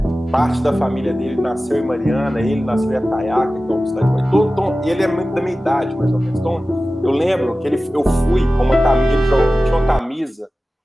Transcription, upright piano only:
X:1
M:3/4
L:1/8
Q:1/4=90
K:Em
V:1 name="Upright piano"
E,, B,, G, E F E | D,, A,, A, E F E | C,, G,, D E G E | B,,, F,, E F B F |
E,,2 [Ee]2 [GAB]2 |]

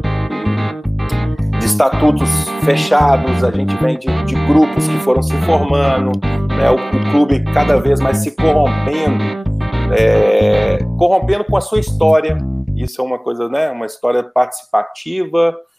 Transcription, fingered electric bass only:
X:1
M:4/4
L:1/16
Q:"Swing 16ths" 1/4=112
K:Ablyd
V:1 name="Fingered electric bass" clef=bass
A,,,2 z A,,2 z A,,,2 B,,,2 A,,,2 A,, z A,,, D,, | E,,2 z E,2 z E,,2 F,,2 G,,2 E, z E,, D,, | E,,2 z E,2 z E,,2 F,,2 E,,2 G,,2 G,,,2 | A,,,2 z A,,2 z A,,,2 B,,,2 C,,2 A,, z A,,, G,,, |
A,,,2 z A,,2 z A,,,2 B,,,2 A,,,2 z A,, A,,, A,,, | B,,,2 z B,,, z C,, z B,,, A,,, A,, z E,, C,,2 G,,,2 |]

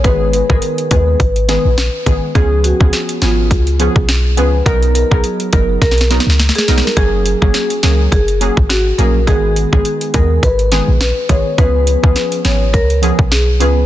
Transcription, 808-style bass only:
X:1
M:4/4
L:1/16
Q:"Swing 16ths" 1/4=104
K:F#
V:1 name="808-style bass" clef=bass
G,,,3 G,,, z2 D,,2 G,,,3 A,,,2 z G,,, z | C,,3 C,, z2 G,,,2 C,,3 B,,,3 C,,2 | B,,,3 B,,, z2 F,,,2 B,,,3 C,,2 z B,,, z | F,,,3 F,,, z2 C,,2 F,,,3 G,,,3 A,,,2 |
G,,,3 G,,, z2 D,,2 G,,,3 A,,,2 z G,,, z | C,,3 C,, z2 G,,,2 C,,3 B,,,3 C,,2 |]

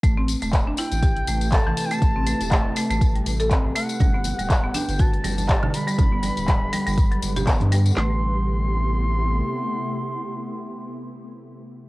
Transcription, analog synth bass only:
X:1
M:4/4
L:1/16
Q:"Swing 16ths" 1/4=121
K:Ador
V:1 name="Analog synth bass" clef=bass
A,,,2 z E,,,2 z2 A,,,2 z A,,,2 z A,,, z2 | A,,,2 z E,,,2 z2 A,,,2 z A,,,2 z A,,, z2 | G,,,2 z D,,,2 z2 G,,,2 z G,,,2 z G,,, z2 | G,,,2 z D,,,2 z2 G,,,2 z G,,,2 z G,,2 z |
A,,,12 z4 | z16 |]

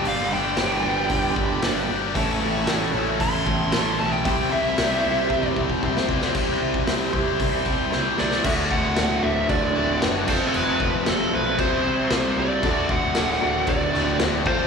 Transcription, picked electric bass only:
X:1
M:4/4
L:1/8
Q:1/4=114
K:Clyd
V:1 name="Picked electric bass" clef=bass
G,,, G,,, G,,, G,,, G,,, G,,, G,,, G,,, | A,,, A,,, A,,, A,,, A,,, A,,, A,,, B,,, | C,, C,, C,, C,, C,, C,, C,, C,, | C,, C,, C,, C,, C,, C,, C,, C,, |
D,,, D,,, D,,, D,,, D,,, D,,, F,,, =F,,, | =F,,, F,,, F,,, B,,, C,, C,, C,, C,, | D,,, D,,, D,,, D,,, D,,, D,,, D,,, =F,,, |]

